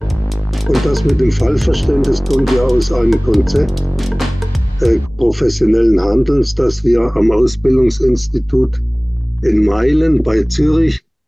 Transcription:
Already playing: G#1
0.01 cross-stick
0.10 kick, closed hi-hat
0.32 closed hi-hat
0.53 snare, closed hi-hat
0.58 closed hi-hat
0.61 closed hi-hat
0.66 cross-stick
0.75 G#1, snare, clap, closed hi-hat
0.97 cross-stick, closed hi-hat
1.09 kick, closed hi-hat
1.40 kick, closed hi-hat
1.61 F#1, kick, closed hi-hat
1.74 cross-stick
1.83 kick, closed hi-hat
2.04 closed hi-hat
2.26 closed hi-hat
2.31 closed hi-hat
2.33 closed hi-hat
2.39 cross-stick
2.48 F#1, snare, clap, closed hi-hat
2.69 closed hi-hat
2.82 closed hi-hat
3.13 cross-stick, closed hi-hat
3.34 F#1, kick, closed hi-hat
3.47 cross-stick
3.56 kick, closed hi-hat
3.69 closed hi-hat
3.77 closed hi-hat
3.99 snare, closed hi-hat
4.03 closed hi-hat
4.06 closed hi-hat
4.12 cross-stick
4.20 F#1, snare, clap, closed hi-hat
4.42 cross-stick, closed hi-hat
4.55 kick, closed hi-hat
4.85 C#2, kick, closed hi-hat
5.07 G#1, closed hi-hat
5.28 closed hi-hat
5.50 closed hi-hat
5.71 closed hi-hat
5.76 closed hi-hat
5.78 closed hi-hat
5.93 closed hi-hat
6.14 closed hi-hat
6.27 closed hi-hat
6.58 closed hi-hat
6.79 closed hi-hat
7.01 closed hi-hat
7.22 closed hi-hat
7.44 closed hi-hat
7.48 closed hi-hat
7.51 closed hi-hat
7.66 closed hi-hat
7.87 closed hi-hat
8.00 closed hi-hat
8.30 closed hi-hat
8.52 A#1, closed hi-hat
8.73 closed hi-hat
8.95 closed hi-hat
9.17 closed hi-hat
9.21 closed hi-hat
9.24 closed hi-hat
9.38 closed hi-hat
9.60 closed hi-hat
9.73 closed hi-hat
10.03 closed hi-hat
10.25 closed hi-hat
10.46 closed hi-hat
10.68 closed hi-hat
10.89 closed hi-hat
10.93 closed hi-hat

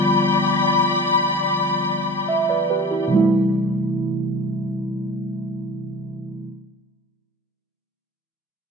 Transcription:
Already playing: D3 F3 G3 B3 F4 D5 G5 B5
2.28 E5
2.49 B4 D5
2.70 G4 B4
2.91 E4 G4
3.07 C3 E3
3.12 G3 A3
3.16 E4

